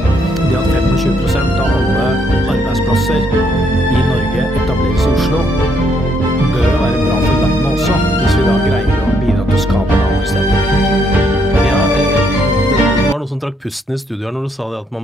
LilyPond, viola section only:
\new Staff \with { instrumentName = "Viola section" } { \time 4/4 \key g \minor \tempo 4 = 73 <c' bes'>16 <c' bes'>16 <bes g'>16 <c' bes'>16 <c' bes'>16 r16 <c' bes'>16 r16 <c' bes'>16 <c' bes'>16 <bes g'>16 <c' bes'>16 <c' bes'>16 <bes g'>16 <c' bes'>16 <c' bes'>16 | <c' a'>16 <c' a'>16 <a f'>16 <c' a'>16 <c' a'>16 r16 <c' a'>16 r16 <c' a'>16 <c' a'>16 <a f'>16 <c' a'>16 <c' a'>16 <a f'>16 <c' a'>16 <c' a'>16 | <ees' bes'>16 <ees' bes'>16 <bes g'>16 <ees' bes'>16 <ees' bes'>16 r16 <ees' bes'>16 r16 <ees' bes'>16 <ees' bes'>16 <bes g'>16 <ees' bes'>16 <ees' bes'>16 <bes g'>16 <ees' bes'>16 <ees' bes'>16 | <d' bes'>16 <d' bes'>16 <bes g'>16 <d' bes'>16 <d' bes'>16 r16 <d' bes'>16 r16 <d' bes'>16 <d' bes'>16 <bes g'>16 <d' bes'>16 <d' bes'>16 <bes g'>16 <d' bes'>16 <d' bes'>16 | }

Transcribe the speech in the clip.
det at 25% av alle arbeidsplasser i Norge etableres i Oslo, bør jo være bra for landet også, hvis vi da greier å bidra til å skape det andre steder. Ja, det var noe som trakk pusten i studioet når du sa det at man